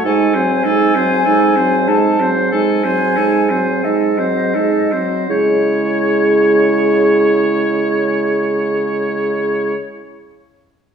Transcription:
<<
  \new Staff \with { instrumentName = "Flute" } { \time 4/4 \key cis \minor \tempo 4 = 42 gis''4. a''8 gis''4 dis''4 | cis''1 | }
  \new Staff \with { instrumentName = "Oboe" } { \time 4/4 \key cis \minor a'16 bis'16 a'16 bis'16 a'16 bis'16 a'16 bis'16 a'16 bis'16 a'16 bis'16 a'16 bis'16 a'16 bis'16 | cis''1 | }
  \new Staff \with { instrumentName = "Clarinet" } { \time 4/4 \key cis \minor dis'16 bis16 dis'16 bis16 dis'16 bis16 dis'16 bis16 dis'16 bis16 dis'16 bis16 dis'16 bis16 dis'16 bis16 | e'1 | }
  \new Staff \with { instrumentName = "French horn" } { \clef bass \time 4/4 \key cis \minor gis16 fis16 gis16 fis16 gis16 fis16 gis16 fis16 gis16 fis16 gis16 fis16 gis16 fis16 gis16 fis16 | gis1 | }
  \new Staff \with { instrumentName = "Bassoon" } { \clef bass \time 4/4 \key cis \minor gis,2.~ gis,8 r8 | cis1 | }
>>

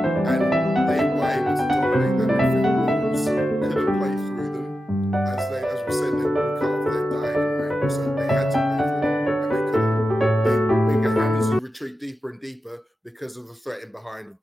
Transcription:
<<
  \new Staff \with { instrumentName = "Grand piano" } { \time 4/4 \key g \major \tempo 4 = 125 c''16 d''16 e''16 d''16 e''8 fis''16 d''16 e''8 g''8 fis''16 g''16 fis''16 b'16 | c''8. d''16 e''8 fis''8 e''8. d''16 c''8 b'16 a'16 | g'2~ g'8 <d'' fis''>8 <c'' e''>8 <b' d''>8 | \key d \major <fis' b'>8. a'16 <a' d''>8 <g' b'>8 <fis' a'>8. d''16 <a' d''>8. b'16 |
<a' cis''>8. d''16 <cis'' e''>8 <e'' g''>8 <d'' fis''>8 <b' d''>8 <a' cis''>8 <g' b'>8 | <e' a'>8. g'16 <a' cis''>8 <fis' a'>8 <e' g'>8. a'16 <e' a'>8. fis'16 | }
  \new Staff \with { instrumentName = "Grand piano" } { \time 4/4 \key g \major e16 g16 c'16 g'16 e16 g16 c'16 g'16 d16 b16 d'16 fis'16 d16 b16 d'16 fis'16 | c16 g16 a16 e'16 c16 g16 a16 e'16 d16 a16 d'16 fis'16 d16 a16 d'16 fis'16 | <g d'>4 d4 g,4 r4 | \key d \major d8 d'8 d8 d'8 d8 d'8 d8 d'8 |
cis8 cis'8 cis8 cis'8 d8 d'8 d8 d'8 | a,8 a8 a,8 a8 a,8 a8 a,8 a8 | }
>>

